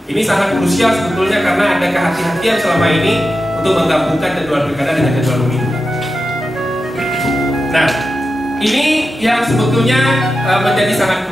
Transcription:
0.50 2.66 F#2 soft
0.50 2.65 C#3 soft
0.50 2.66 F#3 soft
0.50 2.66 A#3 soft
0.50 2.67 F#4 soft
1.10 1.22 F#5 medium
1.24 1.30 D#5 medium
1.38 1.50 F5 medium
1.65 1.77 D#5 medium
1.94 2.06 C#5 medium
2.08 2.33 B4 medium
2.36 2.42 C#5 medium
2.49 3.01 D#5 medium
2.75 4.90 A1 medium
2.75 4.90 A2 medium
2.75 4.89 C#3 soft
2.75 4.89 E3 soft
2.75 4.90 A3 soft
2.79 4.91 E4 soft
3.06 4.13 E5 medium
4.98 7.13 B1 medium
4.98 7.13 B2 medium
4.98 7.12 D#3 medium
4.98 7.13 F#3 soft
4.98 7.13 B3 soft
5.02 7.14 F#4 medium
5.58 5.70 G#5 medium
5.72 5.78 F5 medium
5.86 6.14 F#5 medium
6.14 6.39 F5 medium
6.41 6.47 D#5 medium
6.55 6.81 C#5 medium
6.83 6.89 D#5 medium
6.97 7.49 F5 medium
7.23 9.39 C#2 medium
7.23 9.38 C#3 medium
7.23 9.38 G#3 soft
7.23 9.39 B3 soft
7.23 9.39 F4 medium
7.53 8.61 G#5 medium
9.48 11.15 B1 medium
9.48 11.15 B2 soft
9.48 11.15 D#3 soft
9.48 11.15 B3 soft
9.48 11.15 C#4 soft
9.48 11.15 F#4 medium
10.06 10.20 A#5 medium
10.21 10.27 F#5 medium
10.21 10.28 F#5 medium
10.36 10.62 G#5 medium
10.36 10.64 G#5 medium
10.64 10.77 F#5 medium
10.92 11.05 F5 soft

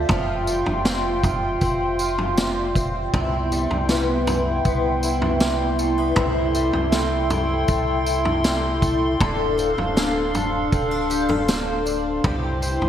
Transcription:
0.00 0.18 A3 medium
0.00 0.86 C4 medium
0.00 0.11 F4 medium
0.00 3.10 E5 medium
0.09 0.64 F1 loud
0.09 3.13 F3 medium
0.09 3.11 F4 medium
0.09 1.23 F4 medium
0.09 3.11 G5 medium
0.09 3.11 C6 medium
0.09 kick loud
0.09 floor tom loud
0.47 2.37 G3 medium
0.47 tambourine medium
0.66 1.58 F1 loud
0.66 floor tom medium
0.85 1.62 C4 medium
0.85 snare loud
0.85 tambourine medium
1.24 1.99 F4 medium
1.24 kick medium
1.24 floor tom medium
1.24 tambourine medium
1.61 3.09 F1 loud
1.61 2.75 C4 medium
1.61 kick medium
1.61 tambourine medium
1.99 3.14 F4 medium
1.99 tambourine medium
2.18 floor tom medium
2.38 3.52 G3 medium
2.38 snare loud
2.38 tambourine loud
2.75 3.89 C4 medium
2.75 kick medium
2.75 tambourine medium
3.14 3.68 C2 loud
3.14 6.16 C3 medium
3.14 6.15 B3 medium
3.14 4.27 E4 medium
3.14 9.18 E4 medium
3.14 6.15 G5 medium
3.14 12.22 C6 medium
3.14 kick loud
3.14 floor tom loud
3.52 5.41 G3 medium
3.52 tambourine medium
3.71 4.62 C2 loud
3.71 floor tom medium
3.89 4.65 B3 medium
3.89 snare medium
3.89 tambourine medium
4.27 5.03 E4 medium
4.27 floor tom medium
4.27 tambourine medium
4.65 6.13 C2 loud
4.65 5.78 B3 medium
4.65 kick medium
4.65 tambourine medium
5.03 6.17 E4 medium
5.03 tambourine medium
5.22 floor tom medium
5.40 6.55 G3 medium
5.40 snare loud
5.40 tambourine medium
5.79 5.98 A3 medium
5.79 tambourine medium
5.98 6.25 B3 soft
6.16 6.71 C2 loud
6.16 9.20 C3 medium
6.16 7.29 E4 medium
6.16 9.18 A4 medium
6.16 9.18 G5 medium
6.16 kick loud
6.16 floor tom loud
6.55 8.44 G3 medium
6.55 tambourine medium
6.73 7.65 C2 loud
6.73 floor tom medium
6.92 7.68 A3 medium
6.92 snare loud
6.92 tambourine medium
7.30 8.06 E4 medium
7.30 floor tom medium
7.30 tambourine medium
7.68 9.17 C2 medium
7.68 8.82 A3 medium
7.68 kick medium
7.68 tambourine medium
8.06 9.29 E4 medium
8.06 tambourine medium
8.25 floor tom medium
8.44 9.29 G3 medium
8.44 snare loud
8.44 tambourine medium
8.82 9.57 A3 medium
8.82 kick medium
8.82 tambourine medium
9.20 9.75 D1 loud
9.20 12.24 D3 loud
9.20 12.22 D4 medium
9.20 10.33 A4 medium
9.20 12.22 A4 medium
9.20 12.22 F5 medium
9.20 kick loud
9.20 floor tom loud
9.58 10.72 C4 medium
9.58 tambourine medium
9.78 10.69 D1 loud
9.78 floor tom medium
9.96 10.72 D4 medium
9.96 snare loud
9.96 tambourine medium
10.34 11.09 A4 medium
10.34 floor tom medium
10.34 tambourine medium
10.72 12.21 D1 medium
10.72 10.91 C4 medium
10.72 kick medium
10.72 tambourine medium
10.91 11.85 D4 medium
11.10 11.29 G4 medium
11.10 tambourine medium
11.29 12.24 A4 medium
11.29 floor tom medium
11.48 12.62 C4 medium
11.48 snare loud
11.48 tambourine medium
11.86 12.32 D4 medium
11.86 tambourine medium
12.24 12.79 C2 loud
12.24 12.89 C3 medium
12.24 12.89 E4 medium
12.24 12.89 G4 medium
12.24 12.89 C5 medium
12.24 12.89 G5 medium
12.24 12.89 C6 medium
12.24 kick loud
12.24 floor tom loud
12.62 12.89 C4 medium
12.62 tambourine medium
12.81 12.89 C2 loud
12.81 floor tom medium

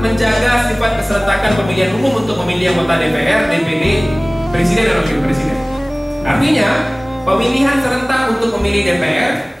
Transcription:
0.00 1.47 G1 medium
0.00 1.52 D3 medium
0.00 1.50 D#3 medium
0.00 1.51 A#3 soft
0.00 1.52 C4 soft
0.00 1.52 F4 medium
0.00 1.53 G4 medium
0.00 0.13 A#4 medium
0.06 0.47 C5 soft
0.34 0.89 D5 medium
0.34 brush sweep soft
0.34 snare medium
0.34 hi-hat pedal medium
0.64 1.13 D#5 medium
0.91 1.29 F5 medium
1.11 snare soft
1.22 1.63 G5 medium
1.47 3.41 A1 medium
1.47 3.84 E3 medium
1.47 3.83 A3 soft
1.47 brush sweep soft
1.47 snare soft
1.51 3.86 B3 medium
1.51 3.85 C4 soft
1.57 3.89 G4 medium
2.67 brush sweep soft
2.67 snare soft
2.67 hi-hat pedal soft
2.73 3.02 C4 medium
3.01 3.30 B3 medium
3.29 3.62 D4 medium
3.44 muted upright bass stroke soft
3.60 3.91 E4 medium
3.80 6.21 F1 medium
3.80 6.23 D#3 medium
3.80 6.25 A3 medium
3.85 6.26 C4 soft
3.85 6.27 D4 medium
3.85 4.20 D#4 medium
3.85 brush sweep soft
3.91 6.28 G4 medium
4.19 4.49 E4 medium
4.47 4.82 F4 medium
4.81 5.04 A4 medium
5.06 5.80 C4 medium
5.06 brush sweep soft
5.06 snare medium
5.06 hi-hat pedal medium
5.78 5.91 C#4 medium
5.89 6.32 D4 medium
6.21 8.58 A#1 medium
6.21 9.30 F3 soft
6.21 brush sweep soft
6.25 9.30 C4 soft
6.25 9.30 A4 soft
6.31 8.27 C4 medium
6.31 9.30 D4 soft
7.44 brush sweep soft
7.44 snare soft
7.44 hi-hat pedal soft
8.25 8.64 A#3 medium
8.60 9.30 D2 medium
8.60 brush sweep soft
8.67 9.30 C4 medium

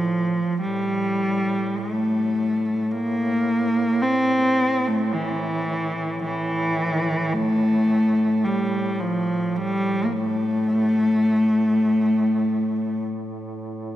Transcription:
0.00 0.43 A2 soft
0.00 0.60 F3 medium
0.60 13.95 A2 soft
0.60 1.79 G3 medium
1.77 2.93 A3 medium
2.91 4.04 A#3 medium
4.02 4.89 C4 medium
4.87 5.15 A3 medium
5.13 6.23 E3 medium
6.24 7.35 E3 medium
7.33 8.46 A3 medium
8.44 9.01 G3 medium
9.00 9.58 F3 medium
9.56 10.06 G3 medium
10.05 10.14 A#3 medium
10.13 13.06 A3 medium

